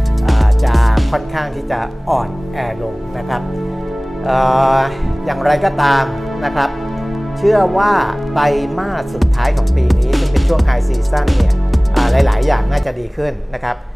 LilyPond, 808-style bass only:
\new Staff \with { instrumentName = "808-style bass" } { \clef bass \time 4/4 \key fis \minor \tempo 4 = 131 a,,8 a,,16 a,,8. a,,8 r2 | r1 | r1 | r1 |
r1 | fis,,4 cis,8 fis,,4 fis,,8 fis,,4~ | fis,,8 fis,,16 fis,,8. fis,,8. cis,16 fis,,4. | }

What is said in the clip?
อ่าจะค่อนข้างที่จะอ่อนแอลงนะครับเอ่ออย่างไรก็ตามนะครับเชื่อว่าไตรมาสสุดท้ายของปีนี้ ซึ่งเป็นช่วงไฮซีซั่นเนี่ยอ่าหลาย ๆ อย่างน่าจะดีขึ้นนะครับ